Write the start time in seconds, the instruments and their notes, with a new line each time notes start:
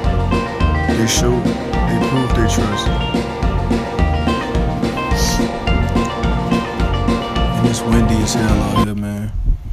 Already playing: clean electric guitar D5
0.04 upright bass F1, clean electric guitar A#2 F3, steel-string acoustic guitar A#2 D3 F3 A#3 D4 A#4, honky-tonk piano D5 F5 A#5, kick, snare
0.18 steel-string acoustic guitar F3 A#3 D4 A#4, honky-tonk piano D5 F5 A#5, snare
0.31 clean electric guitar A#2 G3 C5, steel-string acoustic guitar F3 A#3 D4 A#4, honky-tonk piano D5 F5 A#5, snare, hi-hat pedal
0.46 steel-string acoustic guitar F3 A#3 D4 A#4, clean electric guitar A#4, honky-tonk piano D5 F5 A#5, muted upright bass stroke, snare
0.60 upright bass D#2, steel-string acoustic guitar D#3 G3 A#3 D#4 G4, clean electric guitar D#3 A#3 C5, honky-tonk piano D#5 G5 A#5, kick, snare
0.74 steel-string acoustic guitar A#3 D#4 G4, clean electric guitar G4, honky-tonk piano D#5 G5 C6, snare
0.82 snare
0.88 clean electric guitar D#3 C4 D#4, steel-string acoustic guitar G3 A#3 D#4 G4, honky-tonk piano D#5 G5 A#5, snare, hi-hat pedal
1.02 steel-string acoustic guitar A#3 D#4 G4, honky-tonk piano D#5 G5 C6, muted upright bass stroke, snare
1.16 upright bass A#1, steel-string acoustic guitar D#3 G3 A#3 D#4 G4, clean electric guitar D#3 A#3, honky-tonk piano D#5 G5 A#5, kick, snare
1.29 steel-string acoustic guitar A#3 D#4 G4, honky-tonk piano D#5 G5 A#5, snare
1.43 clean electric guitar D#3 C4, steel-string acoustic guitar G3 A#3 D#4 G4, honky-tonk piano D#5 G5 C6, snare, hi-hat pedal
1.58 steel-string acoustic guitar A#3 D#4 G4, honky-tonk piano D#5 G5 A#5, muted upright bass stroke, snare
1.72 upright bass A#1, steel-string acoustic guitar A#2 D3 F3 A#3 D4 A#4, clean electric guitar A#2 F3 G4, honky-tonk piano D5 F5 A#5, kick, snare
1.86 steel-string acoustic guitar F3 A#3 D4 A#4, clean electric guitar A#4, honky-tonk piano D5 F5 A#5, snare
1.94 snare
2.00 clean electric guitar A#2 G3 C5, steel-string acoustic guitar F3 A#3 D4 A#4, honky-tonk piano D5 F5 A#5, snare, hi-hat pedal
2.15 steel-string acoustic guitar F3 A#3 D4 A#4, honky-tonk piano D5 F5 A#5, clean electric guitar D5, muted upright bass stroke, snare
2.28 upright bass F1, steel-string acoustic guitar A#2 D3 F3 A#3 D4 A#4, clean electric guitar A#2 F3, honky-tonk piano D5 F5 A#5, kick, snare
2.43 steel-string acoustic guitar F3 A#3 D4 A#4, honky-tonk piano D5 F5 A#5, snare
2.57 clean electric guitar A#2 G3, steel-string acoustic guitar F3 A#3 D4 A#4, honky-tonk piano D5 F5 A#5, snare, hi-hat pedal
2.71 steel-string acoustic guitar F3 A#3 D4 A#4, clean electric guitar C5, honky-tonk piano D5 F5 A#5, muted upright bass stroke, snare
2.85 upright bass A#1, steel-string acoustic guitar A#2 D3 F3 A#3 D4 A#4, clean electric guitar A#2 F3 A#4, honky-tonk piano D5 F5 A#5, kick, snare
2.93 snare
3.00 steel-string acoustic guitar F3 A#3 D4 A#4, clean electric guitar A#4, honky-tonk piano D5 F5 A#5, snare
3.14 clean electric guitar A#2 G3, steel-string acoustic guitar F3 A#3 D4 A#4, honky-tonk piano D5 F5 A#5, snare, hi-hat pedal
3.27 steel-string acoustic guitar F3 A#3 D4 A#4, honky-tonk piano D5 F5 A#5, snare
3.42 upright bass F1, steel-string acoustic guitar A#2 D3 F3 A#3 D4 A#4, clean electric guitar A#2 F3, honky-tonk piano D5 F5 A#5, kick, snare
3.56 steel-string acoustic guitar F3 A#3 D4 A#4, honky-tonk piano D5 F5 A#5, snare
3.69 clean electric guitar A#2 G3, steel-string acoustic guitar F3 A#3 D4 A#4, honky-tonk piano D5 F5 A#5, snare, hi-hat pedal
3.83 steel-string acoustic guitar F3 A#3 D4 A#4, honky-tonk piano D5 F5 A#5, muted upright bass stroke, snare
3.97 upright bass D#2, steel-string acoustic guitar D#3 G3 A#3 D#4 A#4, clean electric guitar D#3 A#3 G4, honky-tonk piano D#5 G5 A#5, kick, snare
4.06 snare
4.11 steel-string acoustic guitar A#3 D#4 A#4, clean electric guitar A#4, honky-tonk piano D#5 G5 A#5, snare
4.20 snare
4.25 clean electric guitar D#3 C4 C5, steel-string acoustic guitar G3 A#3 D#4 A#4, honky-tonk piano D#5 G5 A#5, snare, hi-hat pedal
4.39 steel-string acoustic guitar A#3 D#4 A#4, clean electric guitar D5, honky-tonk piano D#5 G5 A#5, muted upright bass stroke, snare
4.54 upright bass A#1, steel-string acoustic guitar D#3 G3 A#3 D#4 A#4, clean electric guitar D#3 A#3, honky-tonk piano D#5 G5 A#5, kick, snare
4.68 steel-string acoustic guitar A#3 D#4 A#4, honky-tonk piano D#5 G5 A#5, snare
4.82 clean electric guitar D#3 C4, steel-string acoustic guitar G3 A#3 D#4 A#4, honky-tonk piano D#5 G5 A#5, snare, hi-hat pedal
4.96 steel-string acoustic guitar A#3 D#4 A#4, clean electric guitar C5, honky-tonk piano D#5 G5 A#5, muted upright bass stroke, snare
5.10 upright bass A#1, steel-string acoustic guitar A#2 D3 F3 A#3 D4 A#4, clean electric guitar A#2 F3 A#4, honky-tonk piano D5 F5 A#5, kick, snare
5.18 snare
5.24 steel-string acoustic guitar F3 A#3 D4 A#4, clean electric guitar A#4, honky-tonk piano D5 F5 A#5, snare
5.33 snare
5.38 clean electric guitar A#2 G3, steel-string acoustic guitar F3 A#3 D4 A#4, honky-tonk piano D5 F5 A#5, snare, hi-hat pedal
5.53 steel-string acoustic guitar F3 A#3 D4 A#4, honky-tonk piano D5 F5 A#5, muted upright bass stroke, snare
5.67 upright bass F1, steel-string acoustic guitar A#2 D3 F3 A#3 D4 A#4, clean electric guitar A#2 F3 F5, honky-tonk piano D5 F5 A#5, kick, snare
5.81 steel-string acoustic guitar F3 A#3 D4 A#4, honky-tonk piano D5 F5 A#5, clean electric guitar D5, snare
5.94 clean electric guitar A#2 G3 C5, steel-string acoustic guitar F3 A#3 D4 A#4, honky-tonk piano D5 F5 A#5, snare, hi-hat pedal
6.08 steel-string acoustic guitar F3 A#3 D4 A#4, honky-tonk piano D5 F5 A#5, clean electric guitar D5, muted upright bass stroke, snare
6.22 upright bass A#1, steel-string acoustic guitar A#2 D3 F3 A#3 D4 A#4, clean electric guitar A#2 F3 F5, honky-tonk piano D5 F5 A#5, kick, snare
6.31 snare
6.37 steel-string acoustic guitar F3 A#3 D4 A#4, honky-tonk piano D5 F5 A#5, clean electric guitar D5, snare
6.45 snare
6.51 clean electric guitar A#2 G3 C5, steel-string acoustic guitar F3 A#3 D4 A#4, honky-tonk piano D5 F5 A#5, snare, hi-hat pedal
6.64 steel-string acoustic guitar F3 A#3 D4 A#4, honky-tonk piano D5 F5 A#5, clean electric guitar D5, snare
6.78 upright bass F1, steel-string acoustic guitar A#2 D3 F3 A#3 D4 A#4, clean electric guitar A#2 F3 F5, honky-tonk piano D5 F5 A#5, kick, snare
6.92 steel-string acoustic guitar F3 A#3 D4 A#4, honky-tonk piano D5 F5 A#5, clean electric guitar D5, snare
7.07 clean electric guitar A#2 G3 C5, steel-string acoustic guitar F3 A#3 D4 A#4, honky-tonk piano D5 F5 A#5, snare, hi-hat pedal
7.21 steel-string acoustic guitar F3 A#3 D4 A#4, honky-tonk piano D5 F5 A#5, clean electric guitar D5, muted upright bass stroke, snare
7.35 upright bass A#1, steel-string acoustic guitar A#2 D3 F3 A#3 D4 A#4, clean electric guitar A#2 F3 D5, honky-tonk piano D5 F5 A#5, kick, snare
7.43 snare
7.49 steel-string acoustic guitar F3 A#3 D4 A#4, honky-tonk piano D5 F5 A#5, snare
7.57 snare
7.63 clean electric guitar A#2 G3, steel-string acoustic guitar F3 A#3 D4 A#4, honky-tonk piano D5 F5 A#5, snare, hi-hat pedal
7.77 steel-string acoustic guitar F3 A#3 D4 A#4, honky-tonk piano D5 F5 A#5, muted upright bass stroke, snare
7.92 upright bass F1, steel-string acoustic guitar A#2 D3 F3 A#3 D4 A#4, clean electric guitar A#2 F3, honky-tonk piano D5 F5 C6, kick, snare
8.06 steel-string acoustic guitar F3 A#3 D4 A#4, honky-tonk piano D5 F5 A#5, snare
8.20 clean electric guitar A#2 G3, steel-string acoustic guitar F3 A#3 D4 A#4, honky-tonk piano D5 F5 A#5, snare, hi-hat pedal
8.34 steel-string acoustic guitar F3 A#3 D4 A#4, honky-tonk piano D5 F5 A#5, muted upright bass stroke, snare
8.48 upright bass F1, clean electric guitar F2 C3, steel-string acoustic guitar F3 C4 F4 A4, honky-tonk piano C5 F5 A5, kick, snare, crash
8.62 steel-string acoustic guitar C4 F4 A4, honky-tonk piano C5 F5 A5, muted upright bass stroke, snare
8.76 upright bass A#1, clean electric guitar F2 D3 C6, steel-string acoustic guitar F3 C4 F4 A4, honky-tonk piano C5 F5 A5, snare, hi-hat pedal